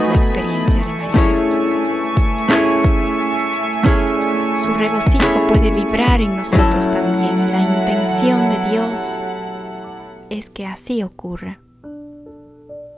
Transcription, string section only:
Already playing: A3 D#5 G#5 B5
0.82 E5 G#5 C#6
6.55 F#3 E4 A4 F#5

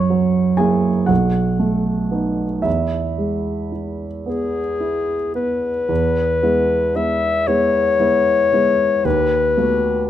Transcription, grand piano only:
Already playing: F#2 C#5 C#6
0.10 F#3
0.57 A#3 E4 G#4 G#5
1.06 B1 F#4 F#5
1.59 A3
2.11 B3 D#4
2.62 E2 E4 E5
3.18 G#3
3.72 E4
4.26 B3
4.80 E4
5.35 B3
5.89 E2
6.42 G#3 B3 E4
6.95 G#3 B3 E4
7.48 G#3 B3 E4
7.99 G#3 B3 E4
8.53 G#3 B3 E4
9.05 D#2
9.57 A3 B3 F#4

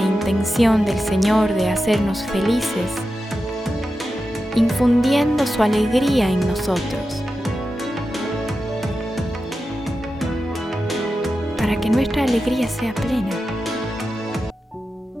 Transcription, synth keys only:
Already playing: E3 G#3 B3 E4 B4
1.92 A2 A3 C#4 E4 C#5
2.27 A3 C#4 E4 C#5
2.61 A3 C#4 E4 C#5
4.69 G#2 G#3 D#4 F#4 B4
5.03 G#3 D#4 F#4 B4
5.38 G#3 D#4 F#4 B4
7.45 A2 A3 C#4 E4 C#5
7.79 A3 C#4 E4 C#5
8.14 A3 C#4 E4 C#5
10.20 E3 G#3 B3 E4 B4
10.54 G#3 B3 E4 B4
10.89 G#3 B3 E4 B4
12.96 A2 A3 C#4 E4 C#5
13.31 A3 C#4 E4 B4
13.65 A3 C#4 E4 C#5

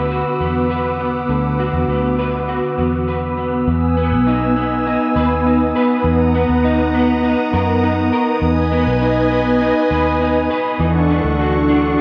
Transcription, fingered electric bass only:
Already playing: D2
0.40 E2
1.29 D2
1.73 E2
1.88 D2
2.78 E2
3.68 E2
4.11 B1
5.16 D#2
6.04 E2
6.49 D#2
7.53 F#2
8.42 E2
8.87 B1
9.91 D#2
10.79 E2
11.24 D2

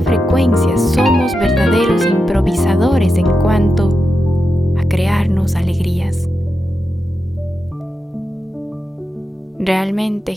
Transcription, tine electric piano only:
0.06 G#3 D#4 F4 G4 C5
0.52 G#3 D#4 F4 G4 A#4
0.97 G#3 D#4 F4 G4 C5
1.66 G#3 D#4 F4 G4 A#4
2.11 G#3 D#4 F4 G4 A#4
2.57 G#3 D#4 F4 G4 D#5
3.22 G#3 D#4 F4
3.26 G4 C5

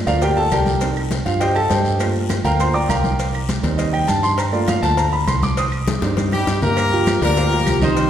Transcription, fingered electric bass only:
0.07 D2
0.52 C2
1.26 G2
1.70 G2
2.44 D2
2.89 C2
3.63 D#2
4.08 G2
4.83 D2
5.27 C2
6.02 G2
6.47 G2
7.22 D2
7.66 C2

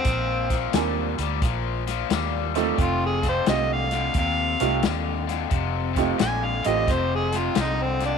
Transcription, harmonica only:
Already playing: C4
2.82 F4
3.06 G#4
3.29 C5
3.50 D#5
3.73 F5
4.19 F5
6.22 G#5
6.45 F5
6.68 D#5
6.92 C5
7.15 G#4
7.37 F4
7.60 D#4
7.83 C4
8.05 D4

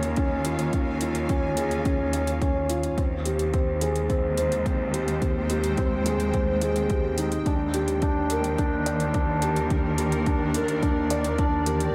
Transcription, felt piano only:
Already playing: C#4 F4 G#4 C#5
0.17 C#4
0.46 F4
0.74 C#4
1.02 F4
1.30 C#4
1.57 G#4
1.86 C#4
2.13 C#5
2.41 C#4
2.70 F4
2.97 C4
3.25 G4
3.54 C4
3.82 G#4
4.10 C4
4.38 C5
4.66 C4
4.94 G4
5.22 C4
5.50 G4
5.78 C4
6.06 G#4
6.34 C4
6.62 G#4
6.90 G4
7.18 D#4
7.46 D4
7.74 G4
8.02 D4
8.31 A#4
8.58 D4
8.86 D5
9.14 D4
9.43 G4
9.71 D4
9.98 G4
10.26 D4
10.55 A#4
10.82 D4
11.11 D5
11.39 D4
11.67 G4

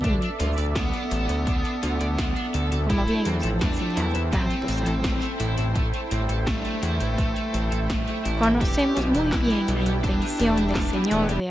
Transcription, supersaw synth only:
Already playing: A4 D5 E5
2.90 E4 C5 G5
8.61 B4 D5

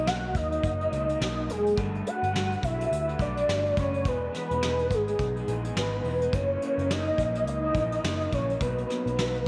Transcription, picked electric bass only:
Already playing: B1
0.35 D#2
0.63 F#1
0.92 C#2
1.21 B1
1.49 E1
1.77 G1
2.23 G1
2.63 B1
2.92 D2
3.19 B1
3.48 G1
3.77 F#1
4.05 E1
4.51 E1
4.90 G#1
5.19 B1
5.48 A#1
5.76 G#1
6.04 E1
6.33 F#1
6.78 F#1
7.18 A#1
7.46 C#2
7.75 A#1
8.04 F#1
8.32 A#1
8.61 B1
9.06 B1

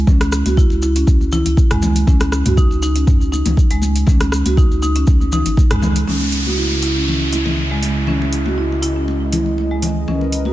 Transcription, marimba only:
0.07 C#4
0.46 F#4
0.58 E4
0.83 E4
0.96 C#4
1.33 E4
1.71 G#3
2.08 C#4
2.46 F#4
2.58 D#4
2.83 D#4
2.96 C#4
3.32 D#4
3.71 G#3
4.07 C#4
4.46 F#4
4.57 D#4
4.82 D#4
4.96 C#4
5.33 D#4
5.71 G#3
6.08 C#4
6.46 F#4
6.58 E4
6.83 E4
6.96 C#4
7.33 E4
7.71 G#3
8.08 C#4
8.46 F#4
8.58 E4
8.82 E4
8.96 C#4
9.33 E4
9.71 G#3
10.08 C#4
10.46 F#4

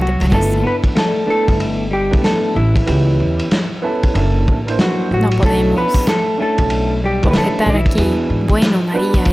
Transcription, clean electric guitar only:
0.00 F#3
0.32 A3
0.64 B3
0.96 A3
1.27 A3
1.91 G3
2.22 A3
2.54 E3
4.79 F#3
5.12 F#3
5.44 A3
5.77 B3
6.07 A3
6.40 A3
7.04 G3
7.29 B3
7.35 A3
7.67 E3

